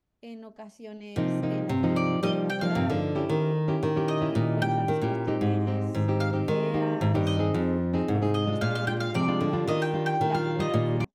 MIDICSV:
0, 0, Header, 1, 4, 480
1, 0, Start_track
1, 0, Key_signature, -3, "minor"
1, 0, Tempo, 531915
1, 1047, Time_signature, 4, 2, 24, 8
1, 9966, End_track
2, 0, Start_track
2, 0, Title_t, "Mandolin"
2, 0, Program_c, 0, 25
2, 1771, Note_on_c, 0, 74, 68
2, 2012, Note_off_c, 0, 74, 0
2, 2015, Note_on_c, 0, 75, 82
2, 2079, Note_off_c, 0, 75, 0
2, 2252, Note_on_c, 0, 79, 85
2, 2354, Note_off_c, 0, 79, 0
2, 2358, Note_on_c, 0, 77, 78
2, 2697, Note_off_c, 0, 77, 0
2, 3683, Note_on_c, 0, 75, 74
2, 4167, Note_on_c, 0, 79, 96
2, 4179, Note_off_c, 0, 75, 0
2, 4613, Note_off_c, 0, 79, 0
2, 5597, Note_on_c, 0, 77, 82
2, 5663, Note_off_c, 0, 77, 0
2, 6558, Note_on_c, 0, 75, 76
2, 6786, Note_off_c, 0, 75, 0
2, 7528, Note_on_c, 0, 75, 73
2, 7772, Note_on_c, 0, 77, 84
2, 7775, Note_off_c, 0, 75, 0
2, 7888, Note_off_c, 0, 77, 0
2, 7899, Note_on_c, 0, 77, 81
2, 8002, Note_off_c, 0, 77, 0
2, 8005, Note_on_c, 0, 79, 86
2, 8050, Note_off_c, 0, 79, 0
2, 8124, Note_on_c, 0, 77, 78
2, 8238, Note_off_c, 0, 77, 0
2, 8257, Note_on_c, 0, 74, 83
2, 8588, Note_off_c, 0, 74, 0
2, 8739, Note_on_c, 0, 75, 88
2, 8857, Note_off_c, 0, 75, 0
2, 8860, Note_on_c, 0, 79, 80
2, 9067, Note_off_c, 0, 79, 0
2, 9078, Note_on_c, 0, 79, 84
2, 9331, Note_off_c, 0, 79, 0
2, 9335, Note_on_c, 0, 77, 85
2, 9567, Note_on_c, 0, 75, 79
2, 9579, Note_off_c, 0, 77, 0
2, 9925, Note_off_c, 0, 75, 0
2, 9929, Note_on_c, 0, 74, 64
2, 9966, Note_off_c, 0, 74, 0
2, 9966, End_track
3, 0, Start_track
3, 0, Title_t, "Nylon-string guitar"
3, 0, Program_c, 1, 24
3, 1053, Note_on_c, 1, 48, 54
3, 1053, Note_on_c, 1, 53, 53
3, 1057, Note_on_c, 1, 58, 53
3, 1063, Note_on_c, 1, 63, 64
3, 1250, Note_off_c, 1, 53, 0
3, 1255, Note_off_c, 1, 58, 0
3, 1255, Note_off_c, 1, 63, 0
3, 1284, Note_on_c, 1, 53, 53
3, 1290, Note_on_c, 1, 58, 51
3, 1294, Note_on_c, 1, 63, 58
3, 1506, Note_off_c, 1, 48, 0
3, 1511, Note_off_c, 1, 53, 0
3, 1514, Note_off_c, 1, 58, 0
3, 1515, Note_off_c, 1, 63, 0
3, 1529, Note_on_c, 1, 43, 43
3, 1653, Note_on_c, 1, 53, 65
3, 1658, Note_on_c, 1, 63, 67
3, 1659, Note_on_c, 1, 58, 58
3, 1972, Note_off_c, 1, 53, 0
3, 1974, Note_off_c, 1, 58, 0
3, 1974, Note_off_c, 1, 63, 0
3, 1984, Note_off_c, 1, 43, 0
3, 2010, Note_on_c, 1, 48, 47
3, 2013, Note_on_c, 1, 53, 49
3, 2015, Note_on_c, 1, 58, 52
3, 2020, Note_on_c, 1, 63, 54
3, 2234, Note_off_c, 1, 53, 0
3, 2236, Note_off_c, 1, 58, 0
3, 2237, Note_off_c, 1, 63, 0
3, 2360, Note_on_c, 1, 53, 58
3, 2365, Note_on_c, 1, 58, 59
3, 2370, Note_on_c, 1, 63, 61
3, 2465, Note_off_c, 1, 48, 0
3, 2493, Note_on_c, 1, 43, 51
3, 2565, Note_off_c, 1, 53, 0
3, 2567, Note_off_c, 1, 58, 0
3, 2570, Note_off_c, 1, 63, 0
3, 2616, Note_on_c, 1, 53, 54
3, 2620, Note_on_c, 1, 58, 52
3, 2620, Note_on_c, 1, 63, 59
3, 2813, Note_off_c, 1, 53, 0
3, 2814, Note_off_c, 1, 58, 0
3, 2815, Note_off_c, 1, 63, 0
3, 2843, Note_on_c, 1, 61, 55
3, 2846, Note_on_c, 1, 64, 62
3, 2851, Note_on_c, 1, 67, 64
3, 2946, Note_off_c, 1, 43, 0
3, 2973, Note_on_c, 1, 51, 53
3, 3166, Note_off_c, 1, 61, 0
3, 3168, Note_off_c, 1, 64, 0
3, 3169, Note_off_c, 1, 67, 0
3, 3319, Note_on_c, 1, 61, 62
3, 3323, Note_on_c, 1, 64, 60
3, 3328, Note_on_c, 1, 67, 62
3, 3426, Note_off_c, 1, 51, 0
3, 3449, Note_on_c, 1, 46, 44
3, 3525, Note_off_c, 1, 61, 0
3, 3527, Note_off_c, 1, 64, 0
3, 3528, Note_off_c, 1, 67, 0
3, 3574, Note_on_c, 1, 61, 56
3, 3578, Note_on_c, 1, 64, 57
3, 3583, Note_on_c, 1, 67, 60
3, 3772, Note_off_c, 1, 61, 0
3, 3774, Note_off_c, 1, 64, 0
3, 3775, Note_off_c, 1, 67, 0
3, 3798, Note_on_c, 1, 61, 50
3, 3805, Note_on_c, 1, 64, 57
3, 3807, Note_on_c, 1, 67, 60
3, 3904, Note_off_c, 1, 46, 0
3, 3936, Note_on_c, 1, 51, 49
3, 4125, Note_off_c, 1, 61, 0
3, 4126, Note_off_c, 1, 64, 0
3, 4128, Note_off_c, 1, 67, 0
3, 4163, Note_on_c, 1, 61, 51
3, 4168, Note_on_c, 1, 64, 54
3, 4173, Note_on_c, 1, 67, 61
3, 4387, Note_off_c, 1, 51, 0
3, 4414, Note_on_c, 1, 46, 46
3, 4486, Note_off_c, 1, 61, 0
3, 4489, Note_off_c, 1, 64, 0
3, 4492, Note_off_c, 1, 67, 0
3, 4535, Note_on_c, 1, 61, 53
3, 4539, Note_on_c, 1, 64, 53
3, 4543, Note_on_c, 1, 67, 55
3, 4733, Note_off_c, 1, 61, 0
3, 4735, Note_off_c, 1, 64, 0
3, 4736, Note_off_c, 1, 67, 0
3, 4755, Note_on_c, 1, 60, 57
3, 4761, Note_on_c, 1, 63, 57
3, 4765, Note_on_c, 1, 67, 63
3, 4866, Note_off_c, 1, 46, 0
3, 4882, Note_on_c, 1, 56, 53
3, 5106, Note_off_c, 1, 60, 0
3, 5111, Note_off_c, 1, 63, 0
3, 5114, Note_off_c, 1, 67, 0
3, 5117, Note_on_c, 1, 60, 53
3, 5121, Note_on_c, 1, 63, 52
3, 5126, Note_on_c, 1, 67, 60
3, 5340, Note_off_c, 1, 56, 0
3, 5361, Note_on_c, 1, 51, 47
3, 5444, Note_off_c, 1, 60, 0
3, 5446, Note_off_c, 1, 63, 0
3, 5447, Note_off_c, 1, 67, 0
3, 5487, Note_on_c, 1, 60, 61
3, 5491, Note_on_c, 1, 63, 57
3, 5495, Note_on_c, 1, 67, 64
3, 5689, Note_off_c, 1, 60, 0
3, 5691, Note_off_c, 1, 63, 0
3, 5693, Note_off_c, 1, 67, 0
3, 5709, Note_on_c, 1, 60, 60
3, 5713, Note_on_c, 1, 63, 55
3, 5719, Note_on_c, 1, 67, 59
3, 5820, Note_off_c, 1, 51, 0
3, 5847, Note_on_c, 1, 56, 45
3, 6040, Note_off_c, 1, 60, 0
3, 6042, Note_off_c, 1, 63, 0
3, 6044, Note_off_c, 1, 67, 0
3, 6079, Note_on_c, 1, 60, 48
3, 6083, Note_on_c, 1, 63, 55
3, 6085, Note_on_c, 1, 67, 60
3, 6303, Note_off_c, 1, 56, 0
3, 6319, Note_on_c, 1, 51, 55
3, 6405, Note_off_c, 1, 60, 0
3, 6406, Note_off_c, 1, 63, 0
3, 6408, Note_off_c, 1, 67, 0
3, 6441, Note_on_c, 1, 60, 57
3, 6447, Note_on_c, 1, 63, 60
3, 6451, Note_on_c, 1, 67, 65
3, 6646, Note_off_c, 1, 60, 0
3, 6647, Note_off_c, 1, 63, 0
3, 6651, Note_off_c, 1, 67, 0
3, 6667, Note_on_c, 1, 60, 61
3, 6670, Note_on_c, 1, 63, 55
3, 6678, Note_on_c, 1, 68, 67
3, 6779, Note_off_c, 1, 51, 0
3, 6802, Note_on_c, 1, 53, 55
3, 6999, Note_off_c, 1, 60, 0
3, 7001, Note_off_c, 1, 63, 0
3, 7003, Note_off_c, 1, 68, 0
3, 7160, Note_on_c, 1, 60, 55
3, 7164, Note_on_c, 1, 63, 52
3, 7171, Note_on_c, 1, 68, 65
3, 7261, Note_off_c, 1, 53, 0
3, 7292, Note_on_c, 1, 48, 48
3, 7366, Note_off_c, 1, 60, 0
3, 7367, Note_off_c, 1, 63, 0
3, 7371, Note_off_c, 1, 68, 0
3, 7415, Note_on_c, 1, 60, 53
3, 7420, Note_on_c, 1, 63, 58
3, 7423, Note_on_c, 1, 68, 61
3, 7613, Note_off_c, 1, 60, 0
3, 7615, Note_off_c, 1, 63, 0
3, 7616, Note_off_c, 1, 68, 0
3, 7643, Note_on_c, 1, 56, 52
3, 7649, Note_on_c, 1, 62, 53
3, 7653, Note_on_c, 1, 65, 52
3, 7746, Note_off_c, 1, 48, 0
3, 7771, Note_on_c, 1, 46, 48
3, 7967, Note_off_c, 1, 56, 0
3, 7970, Note_off_c, 1, 62, 0
3, 7972, Note_off_c, 1, 65, 0
3, 8003, Note_on_c, 1, 56, 50
3, 8009, Note_on_c, 1, 62, 47
3, 8010, Note_on_c, 1, 65, 49
3, 8226, Note_off_c, 1, 46, 0
3, 8256, Note_on_c, 1, 53, 48
3, 8327, Note_off_c, 1, 56, 0
3, 8329, Note_off_c, 1, 62, 0
3, 8331, Note_off_c, 1, 65, 0
3, 8372, Note_on_c, 1, 56, 59
3, 8376, Note_on_c, 1, 62, 57
3, 8378, Note_on_c, 1, 65, 60
3, 8572, Note_off_c, 1, 56, 0
3, 8573, Note_off_c, 1, 62, 0
3, 8575, Note_off_c, 1, 65, 0
3, 8596, Note_on_c, 1, 55, 54
3, 8602, Note_on_c, 1, 62, 60
3, 8603, Note_on_c, 1, 65, 65
3, 8708, Note_off_c, 1, 53, 0
3, 8730, Note_on_c, 1, 51, 53
3, 8956, Note_off_c, 1, 55, 0
3, 8957, Note_off_c, 1, 62, 0
3, 8962, Note_off_c, 1, 65, 0
3, 8966, Note_on_c, 1, 55, 46
3, 8969, Note_on_c, 1, 62, 44
3, 8973, Note_on_c, 1, 65, 57
3, 9185, Note_off_c, 1, 51, 0
3, 9203, Note_on_c, 1, 46, 52
3, 9289, Note_off_c, 1, 55, 0
3, 9290, Note_off_c, 1, 62, 0
3, 9292, Note_off_c, 1, 65, 0
3, 9330, Note_on_c, 1, 55, 55
3, 9334, Note_on_c, 1, 62, 63
3, 9336, Note_on_c, 1, 65, 63
3, 9531, Note_off_c, 1, 55, 0
3, 9532, Note_off_c, 1, 62, 0
3, 9534, Note_off_c, 1, 65, 0
3, 9556, Note_on_c, 1, 55, 59
3, 9565, Note_on_c, 1, 65, 66
3, 9662, Note_off_c, 1, 46, 0
3, 9691, Note_on_c, 1, 51, 46
3, 9884, Note_off_c, 1, 55, 0
3, 9889, Note_off_c, 1, 65, 0
3, 9922, Note_on_c, 1, 55, 48
3, 9927, Note_on_c, 1, 62, 53
3, 9931, Note_on_c, 1, 65, 54
3, 9966, Note_off_c, 1, 51, 0
3, 9966, Note_off_c, 1, 55, 0
3, 9966, Note_off_c, 1, 62, 0
3, 9966, Note_off_c, 1, 65, 0
3, 9966, End_track
4, 0, Start_track
4, 0, Title_t, "Nylon-string guitar"
4, 0, Program_c, 2, 24
4, 1046, Note_on_c, 2, 48, 83
4, 1454, Note_off_c, 2, 48, 0
4, 1528, Note_on_c, 2, 48, 86
4, 1936, Note_off_c, 2, 48, 0
4, 2010, Note_on_c, 2, 55, 93
4, 2416, Note_off_c, 2, 55, 0
4, 2484, Note_on_c, 2, 48, 94
4, 2587, Note_off_c, 2, 48, 0
4, 2613, Note_on_c, 2, 50, 90
4, 2916, Note_off_c, 2, 50, 0
4, 2973, Note_on_c, 2, 51, 89
4, 3378, Note_off_c, 2, 51, 0
4, 3453, Note_on_c, 2, 51, 86
4, 3858, Note_off_c, 2, 51, 0
4, 3926, Note_on_c, 2, 46, 93
4, 4334, Note_off_c, 2, 46, 0
4, 4405, Note_on_c, 2, 51, 92
4, 4508, Note_off_c, 2, 51, 0
4, 4525, Note_on_c, 2, 46, 79
4, 4832, Note_off_c, 2, 46, 0
4, 4882, Note_on_c, 2, 44, 83
4, 5292, Note_off_c, 2, 44, 0
4, 5365, Note_on_c, 2, 44, 89
4, 5774, Note_off_c, 2, 44, 0
4, 5848, Note_on_c, 2, 51, 91
4, 6256, Note_off_c, 2, 51, 0
4, 6326, Note_on_c, 2, 44, 97
4, 6429, Note_off_c, 2, 44, 0
4, 6452, Note_on_c, 2, 43, 82
4, 6756, Note_off_c, 2, 43, 0
4, 6808, Note_on_c, 2, 41, 84
4, 7216, Note_off_c, 2, 41, 0
4, 7294, Note_on_c, 2, 44, 81
4, 7700, Note_off_c, 2, 44, 0
4, 7774, Note_on_c, 2, 46, 97
4, 8180, Note_off_c, 2, 46, 0
4, 8251, Note_on_c, 2, 48, 75
4, 8466, Note_off_c, 2, 48, 0
4, 8487, Note_on_c, 2, 50, 77
4, 8704, Note_off_c, 2, 50, 0
4, 8730, Note_on_c, 2, 51, 91
4, 9138, Note_off_c, 2, 51, 0
4, 9212, Note_on_c, 2, 51, 90
4, 9619, Note_off_c, 2, 51, 0
4, 9688, Note_on_c, 2, 46, 97
4, 9966, Note_off_c, 2, 46, 0
4, 9966, End_track
0, 0, End_of_file